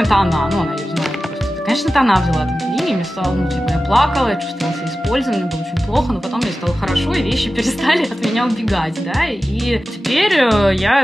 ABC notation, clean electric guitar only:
X:1
M:4/4
L:1/16
Q:"Swing 16ths" 1/4=66
K:Edor
V:1 name="Clean electric guitar"
z2 E z D z2 D z2 B, B, z2 C B, | z2 E z D z2 D z2 B, B, z2 C ^A, | z2 E z C z2 C z2 ^A, A, z2 C A, |]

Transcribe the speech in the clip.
это она. Ну, она ее знает просто. Да, конечно, это она взяла там эти деньги. Мне стало, ну, типа, я плакала, я чувствовала себя использованной, мне было очень плохо, но потом мне стало хорошо, и вещи перестали от меня убегать, да. И теперь э, я